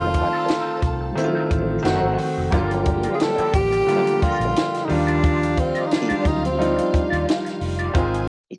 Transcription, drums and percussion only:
0.14 kick, closed hi-hat
0.48 snare, closed hi-hat
0.82 kick, closed hi-hat
1.18 closed hi-hat
1.51 kick, closed hi-hat
1.85 snare, closed hi-hat
2.18 open hi-hat
2.52 kick, closed hi-hat
2.71 closed hi-hat
2.85 kick, closed hi-hat
3.03 closed hi-hat
3.20 snare, closed hi-hat
3.38 closed hi-hat
3.54 kick, closed hi-hat
3.72 closed hi-hat
3.88 closed hi-hat
4.07 closed hi-hat
4.22 kick, closed hi-hat
4.41 closed hi-hat
4.56 snare, closed hi-hat
4.74 snare, closed hi-hat
4.89 open hi-hat
5.08 closed hi-hat
5.24 kick, closed hi-hat
5.43 closed hi-hat
5.57 kick, closed hi-hat
5.75 closed hi-hat
5.91 snare, closed hi-hat
6.10 closed hi-hat
6.25 kick, closed hi-hat
6.45 closed hi-hat
6.61 closed hi-hat
6.78 closed hi-hat
6.94 kick, closed hi-hat
7.13 closed hi-hat
7.28 snare, closed hi-hat
7.46 snare, closed hi-hat
7.61 open hi-hat
7.79 closed hi-hat
7.95 kick, closed hi-hat
8.14 closed hi-hat

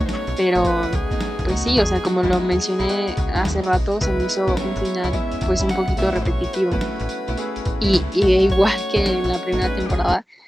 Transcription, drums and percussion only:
0.09 snare, closed hi-hat, tambourine
0.27 closed hi-hat
0.37 closed hi-hat, tambourine
0.55 closed hi-hat
0.65 kick, closed hi-hat, tambourine
0.83 closed hi-hat
0.93 kick, closed hi-hat, tambourine
1.11 kick, closed hi-hat
1.21 snare, closed hi-hat, tambourine
1.39 kick, closed hi-hat
1.48 open hi-hat, tambourine
1.67 closed hi-hat
1.77 kick, closed hi-hat
1.95 closed hi-hat
2.05 snare, closed hi-hat, tambourine
2.23 kick, closed hi-hat
2.33 snare, closed hi-hat, tambourine
2.52 closed hi-hat
2.61 open hi-hat, tambourine
2.80 closed hi-hat
2.89 closed hi-hat, tambourine
3.08 closed hi-hat
3.17 kick, closed hi-hat, tambourine
3.35 kick, closed hi-hat
3.45 snare, closed hi-hat, tambourine
3.64 closed hi-hat
3.73 kick, open hi-hat, tambourine
3.92 closed hi-hat
4.01 kick, closed hi-hat
4.20 closed hi-hat
4.29 closed hi-hat, tambourine
4.48 kick, closed hi-hat
4.57 snare, closed hi-hat, tambourine
4.76 closed hi-hat
4.85 closed hi-hat, tambourine
5.04 closed hi-hat
5.13 kick, closed hi-hat, tambourine
5.32 closed hi-hat
5.41 kick, closed hi-hat, tambourine
5.59 kick, closed hi-hat
5.69 snare, closed hi-hat, tambourine
5.88 kick, closed hi-hat
5.97 open hi-hat, tambourine
6.16 closed hi-hat
6.25 kick, closed hi-hat
6.44 closed hi-hat
6.53 closed hi-hat, tambourine
6.72 kick, closed hi-hat
6.81 snare, closed hi-hat, tambourine
7.00 closed hi-hat
7.09 closed hi-hat, tambourine
7.28 closed hi-hat
7.37 closed hi-hat, tambourine
7.56 closed hi-hat
7.65 kick, closed hi-hat, tambourine
7.84 kick, closed hi-hat
7.93 snare, closed hi-hat, tambourine
8.12 closed hi-hat
8.21 kick, open hi-hat, tambourine
8.40 closed hi-hat
8.50 kick, closed hi-hat
8.68 closed hi-hat
8.78 closed hi-hat, tambourine
8.96 kick, closed hi-hat
9.06 snare, closed hi-hat, tambourine
9.24 closed hi-hat
9.34 closed hi-hat, tambourine
9.52 closed hi-hat
9.62 kick, closed hi-hat, tambourine
9.80 closed hi-hat
9.90 kick, closed hi-hat, tambourine
10.08 kick, closed hi-hat

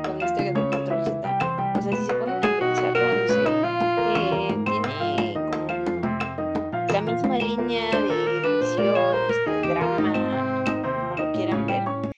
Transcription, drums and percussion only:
0.04 high bongo, high conga
0.20 high bongo, high conga, claves
0.39 high bongo, low bongo, high conga
0.55 high bongo, high conga
0.72 high bongo, high conga, claves
0.89 high bongo, high conga
1.06 high bongo, high conga
1.24 high conga
1.40 high bongo, high conga, low conga, claves
1.58 high bongo, high conga
1.75 high bongo, low bongo, high conga
1.92 high bongo, high conga, claves
2.09 high bongo, high conga
2.26 high bongo, high conga
2.43 high bongo, high conga, claves
2.61 high conga
2.78 high bongo, high conga
2.95 high bongo, high conga, claves
3.12 high bongo, low bongo, high conga
3.29 high bongo, high conga
3.46 high bongo, high conga, claves
3.64 high bongo, high conga
3.80 high bongo, high conga
3.98 high conga
4.15 high bongo, high conga, low conga, claves
4.33 high bongo, high conga, low conga
4.49 high bongo, low bongo, high conga
4.66 high bongo, high conga, claves
4.84 high bongo, high conga
5.01 high bongo, high conga
5.18 high bongo, high conga, claves
5.35 high conga
5.53 high bongo, high conga
5.69 high bongo, high conga, claves
5.86 high bongo, low bongo, high conga
6.03 high bongo, high conga
6.20 high bongo, high conga, claves
6.38 high bongo, high conga
6.55 high bongo, high conga
6.72 high conga
6.89 high bongo, high conga, low conga, claves
7.07 high bongo, high conga, low conga
7.24 high bongo, low bongo, high conga
7.40 high bongo, high conga, claves
7.59 high conga
7.76 high conga
7.92 high conga, claves
8.10 high conga
8.27 high conga
8.44 high conga, claves
8.61 high conga
8.78 high conga
8.95 high conga, claves
9.12 high conga
9.29 high conga
9.47 high conga
9.63 high conga, low conga, claves
9.81 high conga, low conga
9.98 high conga
10.14 high conga, claves
10.33 high conga
10.50 high conga
10.66 high conga, claves
10.83 high conga
11.00 high conga
11.17 high conga, claves
11.34 high conga
11.52 high conga
11.68 high conga, claves
11.86 high conga
12.04 high conga

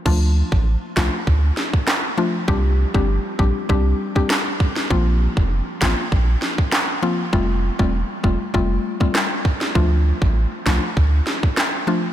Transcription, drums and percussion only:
0.06 kick, crash
0.52 kick
0.97 kick, snare, clap
1.27 kick
1.57 snare
1.73 kick
1.87 cross-stick, snare, clap
2.48 kick
2.94 kick
3.39 kick
3.70 kick
4.16 kick
4.30 cross-stick, snare, clap
4.60 kick
4.76 snare
4.91 kick
5.37 kick
5.81 kick, snare, clap
6.12 kick
6.42 snare
6.58 kick
6.72 cross-stick, snare, clap
7.33 kick
7.79 kick
8.24 kick
8.54 kick
9.01 kick
9.15 cross-stick, snare, clap
9.45 kick
9.61 snare
9.75 kick
10.22 kick
10.66 kick, snare, clap
10.97 kick
11.27 snare
11.43 kick
11.57 cross-stick, snare, clap

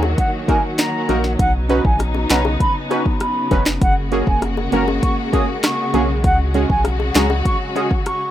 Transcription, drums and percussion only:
0.03 high bongo
0.18 kick, closed hi-hat
0.48 kick, closed hi-hat, high bongo
0.78 snare, clap, closed hi-hat
1.09 closed hi-hat, low bongo
1.24 snare
1.39 kick, closed hi-hat
1.70 closed hi-hat, high bongo
1.85 kick
1.99 cross-stick, closed hi-hat, high bongo
2.15 high bongo
2.30 snare, clap, closed hi-hat, low bongo
2.45 high bongo
2.60 kick, closed hi-hat
2.91 closed hi-hat, high bongo
3.06 kick
3.20 cross-stick, closed hi-hat
3.51 kick, closed hi-hat, low bongo
3.66 snare, clap
3.81 kick, closed hi-hat
4.12 closed hi-hat, high bongo
4.27 kick
4.42 cross-stick, closed hi-hat, high bongo
4.57 high bongo
4.72 closed hi-hat, low bongo
4.88 high bongo
5.03 kick, closed hi-hat
5.33 kick, closed hi-hat, high bongo
5.63 cross-stick, snare, clap, closed hi-hat
5.94 closed hi-hat, low bongo
6.24 kick, closed hi-hat
6.54 closed hi-hat, high bongo
6.70 kick
6.84 cross-stick, closed hi-hat, high bongo
7.00 high bongo
7.15 snare, clap, closed hi-hat, low bongo
7.30 high bongo
7.45 kick, closed hi-hat
7.75 closed hi-hat, high bongo
7.91 kick
8.06 cross-stick, closed hi-hat

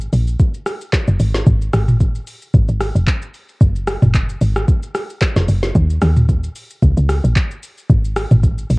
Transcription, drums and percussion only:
0.01 shaker
0.13 open hi-hat, shaker
0.27 shaker
0.40 kick, shaker
0.54 shaker
0.66 cross-stick, open hi-hat, shaker
0.81 shaker
0.93 kick, snare, clap, shaker
1.08 shaker
1.20 open hi-hat, shaker
1.35 snare, shaker
1.47 kick, shaker
1.62 shaker
1.73 cross-stick, open hi-hat, shaker
1.88 mid tom, shaker
2.00 kick, shaker
2.15 shaker
2.27 open hi-hat, shaker
2.42 shaker
2.54 kick, shaker
2.68 shaker
2.80 cross-stick, open hi-hat, shaker
2.96 shaker
3.07 kick, clap, shaker
3.22 shaker
3.34 open hi-hat, shaker
3.49 shaker
3.61 kick, shaker
3.76 shaker
3.87 cross-stick, open hi-hat, shaker
4.02 mid tom, shaker
4.14 kick, clap, shaker
4.29 shaker
4.41 open hi-hat, shaker
4.56 cross-stick, shaker
4.68 kick, shaker
4.83 shaker
4.95 cross-stick, open hi-hat, shaker
5.10 shaker
5.22 kick, snare, clap, shaker
5.36 snare, shaker
5.48 open hi-hat, shaker
5.63 snare, shaker
5.75 kick, shaker
5.90 shaker
6.02 cross-stick, open hi-hat, shaker
6.17 mid tom, shaker
6.29 kick, shaker
6.44 shaker
6.56 open hi-hat, shaker
6.70 shaker
6.82 kick, shaker
6.97 shaker
7.09 cross-stick, open hi-hat, shaker
7.24 shaker
7.36 kick, clap, shaker
7.51 shaker
7.63 open hi-hat, shaker
7.78 shaker
7.90 kick, shaker
8.05 shaker
8.16 cross-stick, open hi-hat, shaker
8.31 mid tom, shaker
8.43 kick, shaker
8.58 shaker
8.70 open hi-hat, shaker

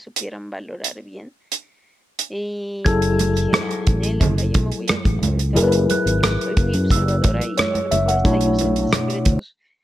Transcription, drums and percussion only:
0.16 closed hi-hat
0.84 closed hi-hat
1.52 closed hi-hat
2.19 closed hi-hat
2.86 kick, closed hi-hat
3.02 closed hi-hat
3.19 closed hi-hat, muted conga
3.37 closed hi-hat
3.53 cross-stick, closed hi-hat, high conga
3.71 closed hi-hat
3.87 kick, closed hi-hat
4.03 closed hi-hat
4.21 kick, closed hi-hat, low conga
4.38 closed hi-hat
4.54 kick, closed hi-hat, muted conga
4.72 closed hi-hat
4.88 cross-stick, closed hi-hat, high conga
5.05 kick, closed hi-hat, high conga
5.23 closed hi-hat, high conga
5.39 closed hi-hat
5.56 closed hi-hat, muted conga
5.72 closed hi-hat
5.90 closed hi-hat, muted conga
6.07 closed hi-hat
6.23 cross-stick, closed hi-hat, high conga
6.41 closed hi-hat
6.57 kick, closed hi-hat
6.73 closed hi-hat
6.90 kick, closed hi-hat
7.08 closed hi-hat
7.24 kick, closed hi-hat, muted conga
7.41 closed hi-hat
7.58 cross-stick, closed hi-hat, high conga
7.75 closed hi-hat, high conga
7.92 closed hi-hat, high conga
8.09 closed hi-hat
8.25 kick, closed hi-hat, muted conga
8.41 closed hi-hat
8.59 closed hi-hat, muted conga
8.76 closed hi-hat
8.93 cross-stick, closed hi-hat, high conga
9.10 closed hi-hat
9.25 kick, closed hi-hat

